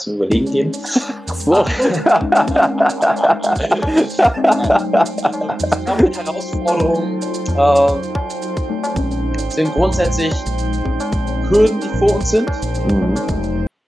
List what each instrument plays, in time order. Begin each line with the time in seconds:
0.30 synth stab G#3 C4 C#4, ambient pad G#3, synth texture C4 C5, kick, shaker
0.34 synth stab D#4
0.46 tabla tin, shaker
0.53 ambient pad A#4
0.73 tabla tin, shaker
0.79 ambient pad D#4
0.86 shaker
1.01 tabla na, shaker
1.27 tabla ge, shaker
1.40 shaker
1.55 shaker
1.67 kick, tabla tin
1.82 shaker
1.94 shaker
2.09 shaker
2.20 synth stab G#3 C4 C#4 D#4, kick
2.26 ambient pad C5
2.36 tabla na, shaker
2.46 synth stab G#3 C4 C#4, kick, shaker
2.50 synth stab D#4
2.62 tabla tin, shaker
2.90 tabla tin, shaker
3.02 shaker
3.16 tabla na, shaker
3.43 tabla tin, shaker
3.56 kick, shaker
3.71 shaker
3.82 kick, tabla na
3.98 shaker
4.10 shaker
4.25 kick, shaker
4.36 synth stab G#3 C4 C#4 D#4, tabla tin
4.52 tabla na, shaker
4.62 synth stab F#3 A3 D#4, ambient pad F#3, kick, shaker
4.79 tabla tin, shaker
5.06 tabla tin, shaker
5.18 ambient pad F4, shaker
5.33 tabla na, shaker
5.60 tabla ge, shaker
5.72 shaker
5.87 ambient pad A4, shaker
5.99 kick, tabla tin
6.13 shaker
6.26 shaker
6.41 shaker
6.52 synth stab F#3 A3 D#4, kick
6.68 tabla na, shaker
6.78 synth stab F#3 A3 D#4, kick, shaker
6.95 tabla tin, shaker
7.22 tabla tin, shaker
7.34 shaker
7.48 tabla na, tabla ge, shaker
7.76 tabla tin, shaker
7.88 kick, shaker
8.03 shaker
8.15 kick, tabla na
8.30 shaker
8.42 shaker
8.57 kick, shaker
8.68 synth stab F#3 A3 D#4, tabla tin
8.83 tabla na, shaker
8.94 fretless electric bass A#1, synth stab G#3 C4 C#4, ambient pad G#3, kick, shaker
8.98 synth stab D#4
9.11 tabla tin, shaker
9.38 fretless electric bass G#1, tabla tin, shaker
9.51 shaker
9.65 tabla na, shaker
9.77 fretless electric bass A#1
9.92 tabla ge, shaker
10.05 fretless electric bass A#1, shaker
10.19 shaker
10.31 kick, tabla tin
10.46 fretless electric bass A#1, shaker
10.58 shaker
10.73 shaker
10.84 fretless electric bass A#1, synth stab G#3 C4 C#4 D#4, ambient pad A#4, kick
11.00 tabla na, shaker
11.11 fretless electric bass A#1, synth stab G#3 C4 C#4, kick, shaker
11.15 synth stab D#4
11.27 tabla tin, shaker
11.54 fretless electric bass G#1, tabla tin, shaker
11.66 shaker
11.81 tabla na, shaker
11.94 fretless electric bass A#1
12.08 tabla tin, shaker
12.21 fretless electric bass A#1, kick, shaker
12.35 shaker
12.47 kick, tabla na
12.62 fretless electric bass A#1, shaker
12.75 shaker
12.89 kick, shaker
13.01 fretless electric bass A#1, synth stab G#3 C4 C#4 D#4, tabla tin
13.16 tabla na, shaker
13.27 fretless electric bass F1, synth stab F#3 A3 D#4, ambient pad F#3, kick, shaker
13.43 tabla tin, shaker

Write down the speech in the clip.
zum Überlegen geben. Ach so. ich glaube, die Herausforderungen ähm, sind grundsätzlich Hürden, die vor uns sind, mhm.